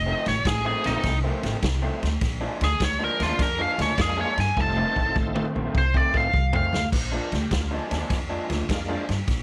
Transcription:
Already playing: F1 D#5
0.06 F2 D#3 A3 C4
0.26 A1 C#5, snare, ride
0.45 A1 G#4, kick, snare, ride
0.65 F2 D#3 A3 C4 G#4
0.84 A#1 F2 D#3 A3 C4 D#4 F4 A4, snare, ride
0.95 F2 D#3 A3 C4
1.03 C2, kick, snare, ride
1.24 F2 D#3 A3 C4
1.43 A1 F2 D#3 A3 C4, snare, ride
1.63 C2, kick, snare, ride
1.82 F2 D#3 A3 C4
2.03 D2, snare, ride
2.21 A#1, kick, snare, ride
2.41 A#2 F3 G#3 D4
2.61 D2 G#4, snare, ride
2.80 D2, kick, snare, ride
2.84 C#5
2.99 A#2 F3 G#3 D4
3.04 A#4
3.19 D#2 A#2 F3 G#3 D4 F4, snare, ride
3.29 A#2 F3 G#3 D4
3.39 F2 A#4, kick, snare, ride
3.59 A#2 F3 G#3 D4 F5
3.78 D2 A#2 F3 G#3 D4 C#5, snare, ride
3.98 F2 G#3 A#3 D4 F4 G#4, kick, snare, ride
4.17 A#2 F3 G#3 D4 C#5
4.37 G2 G#5, snare, ride
4.57 F1 A3 C4 D#4 F4 A4 A5, kick, high tom
4.76 F2 D#3 A3 C4
4.96 A1, kick
5.16 A1, kick, mid tom
5.35 F2 D#3 A3 C4, mid tom
5.54 A#1 F2 D#3 A3 C4
5.65 F2 D#3 A3 C4
5.75 C2 C5, kick
5.94 F2 D#3 A3 C4 D5, kick
6.14 A1 F2 D#3 A3 C4 D#4 F4 A4 F5, kick
6.34 C2, kick
6.53 F2 D#3 A3 C4 F5, floor tom
6.73 D2, snare
6.92 A#1 B4, kick, snare, crash
6.97 C5
7.12 A#2 F3 G#3 D4
7.17 A#4
7.32 D2, snare, ride
7.36 G4
7.51 D2, kick, snare, ride
7.55 F4
7.71 A#2 F3 G#3 D4
7.90 D#2 A#2 F3 G#3 C#4 D4, snare, ride
7.95 D4
8.00 A#2 F3 G#3 D4
8.10 F2, kick, snare, ride
8.29 A#2 F3 G#3 D4
8.49 D2 A#2 F3 G#3 D4, snare, ride
8.69 F2 G#3 A#3 D4 F4, kick, snare, ride
8.89 A#2 F3 G#3 D4
9.09 G2, snare, ride
9.28 A#1, kick, snare, ride

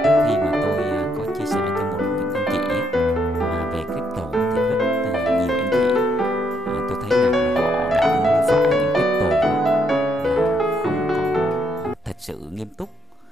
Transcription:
0.04 D3 E5
0.17 D4
0.29 F#4
0.42 D4
0.53 D3 D5
0.66 A3
0.78 F#4
0.91 D4
1.03 D3
1.16 A3
1.28 F#4
1.40 D4
1.51 G2 G4
1.75 A4
1.99 G3 B3 D4 B4
2.35 C5
2.47 G3 B3 D4 D5
2.69 C5
2.93 E2 B4
3.16 A4
3.34 A4
3.40 G3 B3 E4 G4
3.88 G3 B3 E4
4.33 A2 A4
4.56 B4
4.80 A3 C4 E4 C5
5.14 D5
5.26 A3 C4 E4 E5
5.49 C5
5.72 B2 B4
5.96 A4
6.19 G3 B3 G4
6.66 G3 B3 G4
7.11 B2 B4
7.33 C#5
7.56 E3 B3 G#4 D5
7.91 E5
8.02 C#3 E3 A3 A4 F#5
8.24 E5
8.48 D3 B4
8.71 C#5
8.95 F#3 B3 F#4 D5
9.31 E5
9.42 D3 G#3 B3 E4 F#5
9.65 E5
9.89 C#3 C#5
10.25 B4
10.36 E3 A3 E4 A4
10.60 G#4
10.84 D3 F#3 A3 D4 F#4
11.09 F#4
11.34 E3 B3 A4
11.85 B2 G#4

